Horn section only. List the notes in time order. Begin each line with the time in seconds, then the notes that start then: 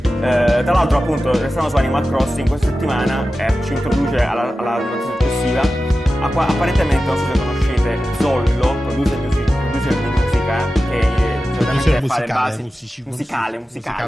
4.78 E4 A#4 C#5
5.20 D#4 F#4 B4
5.93 B4
6.08 B3 F4 G#4
6.34 D#4 F4 B4
6.92 C#4 F#4 A#4
7.36 C#4 G#4
7.79 A#3 C#4 F#4
9.34 G#4
9.49 F4 A#4
9.91 F4 G#4 B4
10.33 C#4 F#4 A#4
10.77 A#3 C#4 F#4
11.61 F#4 A#4 C#5